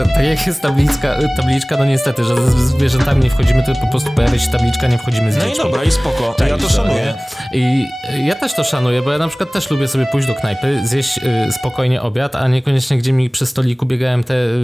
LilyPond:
<<
  \new Staff \with { instrumentName = "Violin section" } { \time 4/4 \key g \major \tempo 4 = 142 e''8 fis''8. g''8 fis''2~ fis''16 | e''8 d''8 c''8. b'8 c''8 d''8. e''8 | e''8 fis''8. g''8 fis''2~ fis''16 | e''8 d''8 c''8. b'8 c''8 d''8. e''8 |
e''8 fis''8. g''8 fis''2~ fis''16 | e''8 d''8 c''8. b'8 c''8 d''8. e''8 | e''8 fis''8. g''8 fis''2~ fis''16 | }
  \new Staff \with { instrumentName = "808-style bass" } { \clef bass \time 4/4 \key g \major e,,4 r8. e,,4~ e,,16 e,8 r8 | r4. r16 e,4 fis,,16 e,,16 e,16 e,,8 | g,,4 d8. d,4.~ d,16 r8 | r4. r16 g,,8. r8 g,,8. g,,16 |
r1 | r1 | r1 | }
  \new DrumStaff \with { instrumentName = "Drums" } \drummode { \time 4/4 <hh bd>8. hh16 r8 <hh ss>16 bd16 <hc hh sn>8. hh16 r16 hh16 hh8 | hh8. hh16 r8 <hh ss>16 bd16 hh8 hh8 <hc hh sn>16 <hh bd>16 <hh bd>8 | <hh bd>8. hh16 r8 <hh ss>16 bd16 <hc hh sn>8. hh16 r16 hh16 hh8 | hh8. hh16 r8 <hh ss>16 bd16 hh8 hh8 <hh bd>16 hh16 <hh sn>16 bd16 |
r4 r4 r4 r4 | r4 r4 r4 r4 | r4 r4 r4 r4 | }
>>